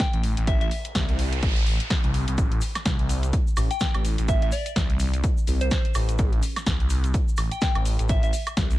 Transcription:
0.00 kick, snare, closed hi-hat
0.13 A1, closed hi-hat
0.23 open hi-hat
0.37 A1, closed hi-hat
0.47 E5, kick, closed hi-hat, noise sweep
0.61 E5, closed hi-hat
0.71 open hi-hat
0.85 closed hi-hat
0.95 C2, kick, snare, closed hi-hat
1.09 C2, closed hi-hat
1.19 open hi-hat
1.33 closed hi-hat
1.43 A1, kick, closed hi-hat
1.56 closed hi-hat
1.66 open hi-hat
1.80 closed hi-hat
1.90 kick, snare, closed hi-hat
2.04 C2, closed hi-hat
2.14 open hi-hat
2.28 C2, closed hi-hat
2.38 A1, kick, closed hi-hat, shaker
2.52 closed hi-hat
2.61 open hi-hat, shaker
2.75 snare, closed hi-hat, high woodblock, shaker
2.85 C2, kick, snare, closed hi-hat, shaker
2.99 C2, closed hi-hat
3.09 open hi-hat, shaker
3.23 closed hi-hat, shaker
3.33 kick, closed hi-hat, shaker
3.47 shaker
3.57 A1, open hi-hat, high woodblock, shaker
3.71 G5, closed hi-hat, shaker
3.80 G5, kick, snare, closed hi-hat, shaker
3.94 A1, closed hi-hat, high woodblock
4.05 open hi-hat, shaker
4.18 A1, closed hi-hat, shaker
4.28 E5, kick, closed hi-hat, shaker
4.42 E5, closed hi-hat
4.52 D5, open hi-hat, shaker
4.66 closed hi-hat, shaker
4.76 C2, kick, snare, closed hi-hat, shaker
4.90 C2, closed hi-hat
5.00 open hi-hat, shaker
5.14 closed hi-hat, shaker
5.24 kick, closed hi-hat, shaker
5.37 shaker
5.47 C2, open hi-hat, shaker
5.60 C5, closed hi-hat, shaker
5.71 kick, snare, closed hi-hat, shaker
5.85 closed hi-hat
5.94 A1, open hi-hat, high woodblock, shaker
6.09 closed hi-hat, shaker
6.18 A1, kick, closed hi-hat, shaker
6.33 closed hi-hat
6.43 open hi-hat, shaker
6.56 snare, closed hi-hat, high woodblock, shaker
6.66 C2, kick, snare, closed hi-hat, shaker
6.80 C2, closed hi-hat
6.90 open hi-hat, shaker
7.04 closed hi-hat, shaker
7.14 kick, closed hi-hat, shaker
7.28 shaker
7.37 A1, open hi-hat, high woodblock, shaker
7.51 G5, closed hi-hat, shaker
7.61 G5, kick, snare, closed hi-hat, shaker
7.75 A1, closed hi-hat, high woodblock
7.85 open hi-hat, shaker
7.99 A1, closed hi-hat, shaker
8.09 E5, kick, closed hi-hat, shaker
8.23 E5, closed hi-hat, shaker
8.33 open hi-hat, shaker
8.46 closed hi-hat, high woodblock, shaker
8.57 C2, kick, snare, closed hi-hat, shaker
8.71 C2, closed hi-hat, shaker

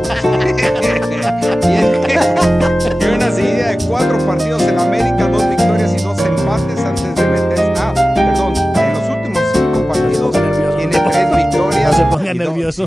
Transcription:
Already playing: C5
0.04 C2 C3, shaker
0.23 C2 D#4 F#4 A4, shaker
0.62 A1 D4 A4 C5, shaker
0.82 A#1 A#3 D5, shaker
1.02 shaker
1.22 F5, shaker
1.42 D4 A4 C5, shaker
1.62 F2 F3 F5, shaker
1.82 F2 D4 A4 C5, shaker
2.21 G1 D#4 G#4 C5 F5, shaker
2.40 F1 F3 D#5, shaker
2.61 C5, shaker
2.80 shaker
3.00 G#3 D4 G4 A#4, shaker
3.20 A#1 A#2, shaker
3.40 F2 G#3 D4 G4, shaker
3.60 G2
3.79 F2, shaker
3.99 D#2 D#3 G3 C4 F4 C5, shaker
4.19 shaker
4.39 D#5, shaker
4.58 A#1 G3 C4 F4, shaker
4.78 A#2 F5, shaker
4.99 A#1 G5, shaker
5.18 G3 C4 F4
5.38 D#2 G5, shaker
5.58 G2 F3 A#3 C#4 F5, shaker
5.78 shaker
5.98 shaker
6.18 C#2 E3 A#3 C#5, shaker
6.37 C2 C3, shaker
6.57 G2, shaker
6.77 E3 A#3 C#4
6.97 E2, shaker
7.16 F2 F3 G#3 D#4 G4 C5, shaker
7.36 shaker
7.56 G#3 D#4 G4 D#5, shaker
7.76 C2, shaker
7.95 C3 F5, shaker
8.16 C2 G#3 D#4 G4 G5, shaker
8.35 shaker
8.55 F2 G5, shaker
8.74 A1 A2 G3 C4 E4 E5, shaker
8.94 shaker
9.34 E2 C5, shaker
9.54 D2 D3 A3 C4 F#4, shaker
9.74 A1, shaker
9.94 A3 C4 F#4, shaker
10.14 D2, shaker
10.33 G1 G3 D4 F4 A#4 D5, shaker
10.53 shaker
10.93 D2 D4 F4 A#4 G5, shaker
11.12 D3 F5, shaker
11.32 D2 F5, shaker
11.51 D4 F4 A#4, shaker
11.72 B1 G5, shaker
11.91 C2 C3 A#3 E4 G#4 G#5, shaker
12.11 shaker

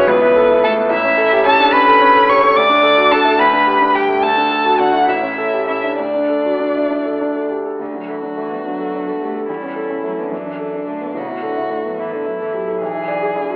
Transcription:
Already playing: B1 E4 F#4 G#4 B4 C#5
0.07 C#2 B3 B4
0.22 E4
0.36 A4
0.50 E4
0.63 A3 A4
0.77 B3
0.90 A1 E4 E5
1.04 C#4
1.18 A4
1.33 G4
1.46 C#4 A4 A5
1.60 D4
1.72 C#4 B4 B5
1.88 A4
2.01 C#4
2.15 A4
2.29 G4 C#5 C#6
2.43 A4
2.56 D2 D5 D6
2.69 D4
2.83 A4
2.97 F#4
3.11 D4 A4 A5
3.25 E4
3.39 D2 B4 B5
3.53 D4
3.67 G4
3.81 D4
3.94 G3 G4 G5
4.09 A3
4.22 D2 A4 A5
4.37 D4
4.51 A4
4.65 F#4
4.79 D4 F#4 F#5
4.93 E4
5.08 A1 E4 E5
5.23 C#4
5.38 A4
5.53 G4
5.67 C#4 E4 E5
5.83 D4
5.98 D2 D4 D5
6.14 D4
6.30 A4
6.46 F#4
6.60 D4
6.76 E4
6.91 D4
7.05 A4
7.21 D4
7.36 A4
7.50 G4
7.66 A4
7.79 D2 D3 F#4
7.94 F#3 D4
8.08 E3 A4
8.22 F#3 D4
8.37 E3 A3
8.51 G3 B3
8.66 F#3 D4
8.80 A4
8.94 D4
9.08 G3 A4
9.21 A3 G4
9.35 A4
9.48 E2 G3 E4
9.63 C#4
9.76 A4
9.90 C#4
10.03 F#3 A3
10.19 D3 B3
10.32 F#2 E3 D4
10.46 D4
10.59 A4
10.73 D4
10.86 D3 A3
11.01 B3
11.15 A1 C#3 F#4
11.29 B2 E4
11.42 D3 A4
11.56 C#3 E4
11.70 D3 A3
11.85 F#3 B3
11.98 E3 E4
12.13 D3 A4
12.26 F#3 E4
12.40 E3 A4
12.53 F#3 G4
12.68 A4
12.81 B1 E3 G#4
12.95 E4
13.08 D5
13.22 G#4
13.35 D3 E4
13.49 F#4

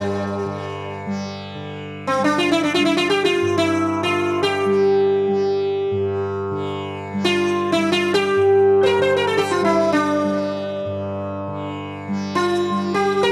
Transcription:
Already playing: G2 D3 G3
0.45 D3
1.06 G3
1.55 D3
2.07 C4
2.18 G3
2.24 D4
2.38 F4
2.52 E4
2.64 D4
2.74 F4
2.79 G3
2.85 E4
2.97 F4
3.10 G4
3.25 F4
3.42 G2
3.58 E4
4.03 D3 F4
4.43 G4
4.65 G3
5.27 G3
5.91 G2
6.51 D3
7.13 G3
7.25 F4
7.72 G3 E4
7.92 F4
8.14 G4
8.36 G2
8.83 A#4 C5
8.98 D3 C5
9.17 A#4
9.27 A4
9.37 G4 A4
9.51 F4
9.61 G3 E4
9.93 D4
10.24 G3
10.85 G2
11.47 D3
12.08 G3
12.35 F4
12.70 G3
12.94 G4
13.23 A#4

